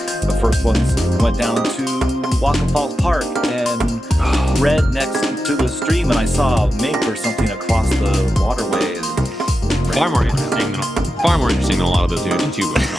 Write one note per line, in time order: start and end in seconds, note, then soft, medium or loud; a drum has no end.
0.00 1.18 C4 medium
0.00 3.49 F4 medium
0.00 1.18 C5 medium
0.00 1.83 C5 medium
0.00 0.13 D#5 loud
0.08 0.30 G6 medium
0.08 cross-stick medium
0.08 open hi-hat loud
0.08 tambourine medium
0.22 0.46 G1 loud
0.22 1.83 A#5 medium
0.22 closed hi-hat medium
0.22 tambourine soft
0.30 closed hi-hat medium
0.30 tambourine soft
0.44 0.99 C2 loud
0.44 tambourine soft
0.52 1.13 G6 medium
0.52 kick loud
0.52 open hi-hat loud
0.52 tambourine medium
0.67 tambourine soft
0.75 snare loud
0.75 tambourine soft
0.89 kick medium
0.89 closed hi-hat medium
0.89 tambourine soft
0.97 1.15 F2 loud
0.97 1.40 G#3 medium
0.97 1.40 C4 medium
0.97 1.40 D#4 medium
0.97 1.40 G4 loud
0.97 snare medium
0.97 open hi-hat loud
0.97 tambourine medium
1.12 closed hi-hat soft
1.12 tambourine soft
1.20 1.30 F1 loud
1.20 8.37 C4 medium
1.20 8.37 C5 medium
1.20 1.38 C6 medium
1.20 kick loud
1.20 closed hi-hat medium
1.20 tambourine soft
1.34 tambourine soft
1.42 1.54 G#3 loud
1.42 1.54 C4 medium
1.42 1.54 D#4 medium
1.42 1.54 G4 loud
1.42 open hi-hat loud
1.42 tambourine medium
1.50 2.76 D#5 medium
1.56 1.69 G#3 medium
1.56 1.69 C4 medium
1.56 1.69 D#4 medium
1.56 1.69 G4 loud
1.56 2.76 G#5 medium
1.56 1.71 D#6 medium
1.56 closed hi-hat medium
1.56 tambourine soft
1.56 high bongo medium
1.65 snare loud
1.65 tambourine soft
1.79 closed hi-hat soft
1.79 tambourine soft
1.87 2.05 C6 loud
1.87 open hi-hat loud
1.87 tambourine medium
2.01 2.07 C2 loud
2.01 closed hi-hat medium
2.01 tambourine soft
2.01 high bongo medium
2.09 closed hi-hat medium
2.09 tambourine soft
2.23 2.45 C6 medium
2.23 tambourine soft
2.23 high bongo medium
2.32 kick loud
2.32 open hi-hat loud
2.32 tambourine medium
2.46 2.73 F1 medium
2.46 2.53 G#3 medium
2.46 2.53 C4 medium
2.46 2.53 D#4 medium
2.46 2.53 G4 medium
2.46 tambourine soft
2.54 snare loud
2.54 tambourine soft
2.68 closed hi-hat medium
2.68 tambourine soft
2.76 2.94 A#3 medium
2.76 2.94 D4 medium
2.76 5.38 D#4 medium
2.76 2.94 D#4 medium
2.76 2.94 G4 medium
2.76 open hi-hat loud
2.76 tambourine medium
2.91 tambourine soft
2.99 3.09 C2 loud
2.99 kick loud
2.99 closed hi-hat medium
2.99 tambourine soft
3.13 tambourine soft
3.21 3.33 A#3 medium
3.21 3.33 D4 medium
3.21 3.33 D#4 medium
3.21 3.33 G4 loud
3.21 4.55 D5 medium
3.21 open hi-hat loud
3.21 tambourine medium
3.35 3.49 A#3 loud
3.35 3.49 D4 medium
3.35 3.49 D#4 medium
3.35 3.49 G4 loud
3.35 3.50 F6 medium
3.35 closed hi-hat medium
3.35 tambourine soft
3.35 high bongo medium
3.40 5.39 A#5 medium
3.40 cross-stick medium
3.40 snare loud
3.40 tambourine soft
3.58 closed hi-hat soft
3.58 tambourine soft
3.66 3.88 C6 medium
3.66 cross-stick medium
3.66 open hi-hat loud
3.66 tambourine medium
3.80 3.86 G1 loud
3.80 closed hi-hat medium
3.80 tambourine soft
3.80 high bongo medium
3.88 closed hi-hat medium
3.88 tambourine soft
4.03 tambourine soft
4.11 4.21 D#2 medium
4.11 4.71 A#5 medium
4.11 kick loud
4.11 open hi-hat loud
4.11 tambourine medium
4.25 4.57 C2 medium
4.25 4.32 A#3 medium
4.25 4.32 D4 medium
4.25 4.32 D#4 medium
4.25 4.32 G4 loud
4.25 tambourine soft
4.33 snare loud
4.33 tambourine soft
4.47 4.54 A#3 medium
4.47 4.54 D4 medium
4.47 4.54 D#4 medium
4.47 4.54 G4 loud
4.47 closed hi-hat medium
4.47 tambourine soft
4.55 4.74 F1 medium
4.55 10.66 F4 medium
4.55 snare medium
4.55 open hi-hat loud
4.55 tambourine medium
4.70 closed hi-hat soft
4.70 tambourine soft
4.78 4.88 F1 medium
4.78 4.96 F6 loud
4.78 kick loud
4.78 closed hi-hat medium
4.78 tambourine soft
4.92 tambourine soft
5.00 5.12 G#3 loud
5.00 5.12 C4 medium
5.00 5.12 D#4 medium
5.00 5.12 G4 loud
5.00 open hi-hat loud
5.00 tambourine medium
5.14 5.28 G#3 medium
5.14 5.28 C4 medium
5.14 5.28 D#4 medium
5.14 5.28 G4 loud
5.14 5.29 G#6 medium
5.14 closed hi-hat medium
5.14 tambourine soft
5.14 high bongo medium
5.22 6.57 G#5 medium
5.22 snare loud
5.22 tambourine soft
5.33 7.25 D#5 medium
5.37 closed hi-hat soft
5.37 tambourine soft
5.45 5.63 F6 loud
5.45 open hi-hat loud
5.45 tambourine medium
5.59 5.65 C2 loud
5.59 closed hi-hat medium
5.59 tambourine soft
5.59 high bongo medium
5.67 closed hi-hat medium
5.67 tambourine soft
5.82 6.04 F6 medium
5.82 tambourine soft
5.82 high bongo medium
5.90 kick loud
5.90 open hi-hat loud
5.90 tambourine medium
6.04 6.54 F1 medium
6.04 6.11 G#3 medium
6.04 6.11 C4 medium
6.04 6.11 D#4 medium
6.04 6.11 G4 medium
6.04 tambourine soft
6.12 snare loud
6.12 tambourine soft
6.26 closed hi-hat soft
6.26 tambourine soft
6.34 6.52 G#3 medium
6.34 6.52 C4 medium
6.34 6.52 D#4 medium
6.34 6.52 G4 medium
6.34 open hi-hat loud
6.34 tambourine medium
6.49 tambourine soft
6.57 6.68 C2 loud
6.57 kick loud
6.57 closed hi-hat medium
6.57 tambourine soft
6.71 tambourine soft
6.79 6.91 A#3 medium
6.79 6.91 D4 medium
6.79 6.91 F4 medium
6.79 6.91 G4 loud
6.79 open hi-hat loud
6.79 tambourine medium
6.94 7.07 A#3 loud
6.94 7.07 D4 medium
6.94 7.07 F4 medium
6.94 7.07 G4 loud
6.94 7.08 A#6 loud
6.94 closed hi-hat medium
6.94 tambourine soft
6.94 high bongo medium
7.02 cross-stick medium
7.02 snare loud
7.02 tambourine soft
7.16 closed hi-hat soft
7.16 tambourine soft
7.24 7.46 C7 loud
7.24 cross-stick medium
7.24 open hi-hat loud
7.24 tambourine medium
7.28 9.00 A#5 medium
7.38 7.44 G1 loud
7.38 9.00 C5 medium
7.38 closed hi-hat medium
7.38 tambourine soft
7.38 high bongo medium
7.46 closed hi-hat medium
7.46 tambourine soft
7.61 tambourine soft
7.69 7.79 F2 medium
7.69 8.30 C7 medium
7.69 kick loud
7.69 open hi-hat loud
7.69 tambourine medium
7.83 8.29 C2 medium
7.83 7.90 A#3 medium
7.83 7.90 D4 medium
7.83 7.90 F4 medium
7.83 7.90 G4 loud
7.83 tambourine soft
7.91 snare loud
7.91 tambourine soft
8.06 8.12 A#3 medium
8.06 8.12 D4 medium
8.06 8.12 F4 medium
8.06 8.12 G4 loud
8.06 closed hi-hat soft
8.06 tambourine soft
8.14 snare medium
8.14 open hi-hat loud
8.14 tambourine medium
8.28 8.34 G1 medium
8.28 closed hi-hat soft
8.28 tambourine soft
8.36 8.47 F1 medium
8.36 12.96 A#3 medium
8.36 12.96 A#4 medium
8.36 8.54 C6 medium
8.36 kick loud
8.36 closed hi-hat medium
8.36 tambourine soft
8.50 tambourine soft
8.58 8.71 G#3 loud
8.58 8.71 C4 medium
8.58 8.71 D#4 medium
8.58 8.71 G4 loud
8.58 9.93 D#5 medium
8.58 open hi-hat loud
8.58 tambourine medium
8.73 8.86 G#3 medium
8.73 8.86 C4 medium
8.73 8.86 D#4 medium
8.73 8.86 G4 loud
8.73 8.88 D#6 medium
8.73 closed hi-hat medium
8.73 tambourine soft
8.73 high bongo medium
8.81 snare loud
8.81 tambourine soft
8.95 closed hi-hat soft
8.95 tambourine soft
9.03 9.21 C6 medium
9.03 open hi-hat loud
9.03 tambourine medium
9.08 9.93 G#5 medium
9.17 9.23 C2 loud
9.17 closed hi-hat medium
9.17 tambourine soft
9.17 high bongo medium
9.25 closed hi-hat medium
9.25 tambourine soft
9.40 9.62 C6 medium
9.40 tambourine soft
9.40 high bongo medium
9.48 kick loud
9.48 open hi-hat loud
9.48 tambourine medium
9.62 9.89 F1 medium
9.62 9.69 G#3 medium
9.62 9.69 C4 medium
9.62 9.69 D#4 medium
9.62 9.69 G4 medium
9.62 tambourine soft
9.70 snare loud
9.70 tambourine soft
9.85 closed hi-hat medium
9.85 tambourine soft
9.93 10.10 A#3 medium
9.93 10.10 D4 medium
9.93 10.10 D#4 medium
9.93 12.55 D#4 medium
9.93 10.10 G4 medium
9.93 open hi-hat loud
9.93 tambourine medium
10.07 tambourine soft
10.15 10.26 C2 loud
10.15 kick loud
10.15 closed hi-hat medium
10.15 tambourine soft
10.29 tambourine soft
10.37 10.50 A#3 medium
10.37 10.50 D4 medium
10.37 10.50 D#4 medium
10.37 10.50 G4 loud
10.37 open hi-hat loud
10.37 tambourine medium
10.49 10.65 A#3 loud
10.49 10.65 D4 medium
10.49 10.65 D#4 medium
10.49 10.65 G4 loud
10.49 12.43 A#5 medium
10.49 10.67 F6 medium
10.49 closed hi-hat medium
10.49 tambourine soft
10.49 high bongo medium
10.60 cross-stick medium
10.60 snare loud
10.60 tambourine soft
10.74 11.72 D5 medium
10.74 closed hi-hat soft
10.74 tambourine soft
10.82 11.04 C6 loud
10.82 cross-stick medium
10.82 open hi-hat loud
10.82 tambourine medium
10.96 11.03 G1 loud
10.96 closed hi-hat medium
10.96 tambourine soft
10.96 high bongo medium
11.05 closed hi-hat medium
11.05 tambourine soft
11.19 tambourine soft
11.27 11.38 D#2 medium
11.27 11.88 A#5 medium
11.27 kick loud
11.27 open hi-hat loud
11.27 tambourine medium
11.41 11.73 C2 medium
11.41 11.48 A#3 medium
11.41 11.48 D4 medium
11.41 11.48 D#4 medium
11.41 11.48 G4 loud
11.41 tambourine soft
11.49 snare loud
11.49 tambourine soft
11.64 11.71 A#3 medium
11.64 11.71 D4 medium
11.64 11.71 D#4 medium
11.64 11.71 G4 loud
11.64 closed hi-hat medium
11.64 tambourine soft
11.72 11.90 F1 medium
11.72 12.96 F4 medium
11.72 snare medium
11.72 open hi-hat loud
11.72 tambourine medium
11.86 closed hi-hat soft
11.86 tambourine soft
11.94 12.05 F1 loud
11.94 12.13 C6 loud
11.94 kick loud
11.94 closed hi-hat medium
11.94 tambourine soft
12.09 tambourine soft
12.17 12.29 G#3 loud
12.17 12.29 C4 medium
12.17 12.29 D#4 medium
12.17 12.29 G4 loud
12.17 open hi-hat loud
12.17 tambourine medium
12.31 12.44 G#3 medium
12.31 12.44 C4 medium
12.31 12.44 D#4 medium
12.31 12.44 G4 loud
12.31 12.46 D#6 medium
12.31 closed hi-hat medium
12.31 tambourine soft
12.31 high bongo medium
12.39 snare loud
12.39 tambourine soft
12.53 12.96 D#5 medium
12.53 closed hi-hat soft
12.53 tambourine soft
12.61 12.96 G#5 medium
12.61 12.80 C6 loud
12.61 open hi-hat loud
12.61 tambourine medium
12.76 12.82 C2 loud
12.76 closed hi-hat medium
12.76 tambourine soft
12.76 high bongo medium
12.84 closed hi-hat medium
12.84 tambourine soft